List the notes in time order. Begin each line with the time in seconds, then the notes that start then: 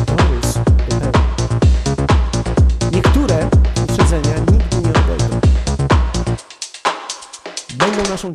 0.08 A#1, closed hi-hat, shaker
0.19 kick, snare, clap, shaker
0.43 A#1, open hi-hat, shaker
0.55 A#1, shaker
0.67 kick, shaker
0.79 snare
0.91 A#1, open hi-hat, shaker
1.03 A#1, shaker
1.14 kick, snare, clap, shaker
1.38 A#1, open hi-hat, shaker
1.50 A#1, shaker
1.62 kick, open hi-hat, shaker
1.74 snare
1.86 C#2, open hi-hat, shaker
1.98 C#2, shaker
2.10 kick, snare, clap, shaker
2.33 A#1, open hi-hat, shaker
2.46 A#1, snare, shaker
2.57 kick, shaker
2.70 closed hi-hat
2.81 A#1, open hi-hat, shaker
2.93 A#1, closed hi-hat, shaker
3.05 kick, snare, clap, shaker
3.29 A#1, open hi-hat, shaker
3.41 A#1, shaker
3.52 kick, shaker
3.65 snare
3.76 A#1, open hi-hat, shaker
3.89 A#1, closed hi-hat, shaker
4.00 kick, snare, clap, shaker
4.24 A#1, open hi-hat, shaker
4.36 A#1, shaker
4.48 kick, shaker
4.60 snare
4.72 A#1, open hi-hat, shaker
4.84 A#1, shaker
4.95 kick, snare, clap, shaker
5.19 A#1, open hi-hat, shaker
5.31 A#1, shaker
5.43 kick, open hi-hat, shaker
5.55 snare
5.67 C#2, open hi-hat, shaker
5.79 C#2, shaker
5.91 kick, snare, clap, shaker
6.14 A#1, open hi-hat, shaker
6.27 A#1, snare, shaker
6.38 shaker
6.50 closed hi-hat
6.62 open hi-hat, shaker
6.74 closed hi-hat, shaker
6.86 snare, clap, shaker
7.10 open hi-hat, shaker
7.22 shaker
7.33 shaker
7.46 snare
7.57 open hi-hat, shaker
7.69 closed hi-hat, shaker
7.81 snare, clap, shaker
7.87 snare, shaker
7.93 snare, shaker
7.99 snare, shaker
8.05 snare, open hi-hat, shaker
8.17 shaker